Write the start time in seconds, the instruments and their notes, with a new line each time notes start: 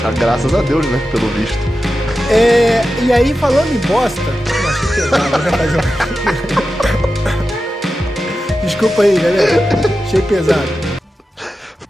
Already playing: upright bass D#2, violin section G#3 F4 C5, celesta F4, clean electric guitar G#4
0.00 celesta C5, ride
0.16 upright bass F1, clean electric guitar A#4, snare, ride
0.34 celesta F4
0.49 clean electric guitar C5, kick, ride
0.67 celesta F4, ride
0.83 clean electric guitar A#4, ride
1.00 celesta C5
1.16 snare, ride
1.34 celesta F4, snare
1.49 upright bass G#1, clean electric guitar G#4, ride
1.67 celesta F4, kick
1.83 clean electric guitar G#4, snare, ride
2.00 celesta C5
2.16 upright bass F1, clean electric guitar G#4, snare, ride
2.33 celesta F4, snare, ride
2.49 upright bass F1, snare, ride
2.67 celesta F4, snare, ride
2.83 clean electric guitar A#4, snare, ride
3.00 celesta C5
3.16 upright bass F1, violin section G#3 D#5, clean electric guitar C5, kick, ride
3.33 celesta F4, snare
3.50 clean electric guitar A#4, snare, open hi-hat
3.67 celesta C5, ride
3.82 snare, ride
4.00 celesta F4
4.16 upright bass G#1, clean electric guitar C5, snare, ride
4.33 celesta F4
4.49 clean electric guitar A#4, ride
4.67 celesta C5
4.83 upright bass D#2, clean electric guitar G#4, kick, ride
5.00 celesta F4
5.16 snare, ride
5.34 celesta F4, ride
5.49 upright bass F1, clean electric guitar A#4, snare, ride
5.67 celesta C5
5.82 clean electric guitar C5, kick, ride
6.00 celesta F4, ride
6.10 clean electric guitar C5
6.16 clean electric guitar A#4, ride
6.34 celesta F4
6.49 snare, ride
6.67 celesta C5, snare
6.82 upright bass G#1, clean electric guitar C5, ride
7.00 celesta F4, kick
7.16 ride
7.33 celesta F4
7.49 clean electric guitar A#4, ride
7.66 celesta C5
7.82 snare, ride
8.00 celesta F4, kick
8.16 clean electric guitar C5, snare, ride
8.33 celesta F4
8.49 upright bass F1, violin section F4 C5, clean electric guitar D#5, kick, ride
8.67 celesta C5, snare
8.83 clean electric guitar D#5, snare, open hi-hat
9.00 celesta F4, ride
9.16 snare, ride
9.33 celesta F4
9.49 upright bass G#1, clean electric guitar F5, snare, ride
9.67 celesta C5
9.83 clean electric guitar G5, ride
10.00 celesta F4
10.16 upright bass D#2, clean electric guitar G#4, kick, ride
10.34 celesta F4
10.49 snare, ride
10.67 celesta C5, ride
10.82 upright bass F1, clean electric guitar A#4, snare, ride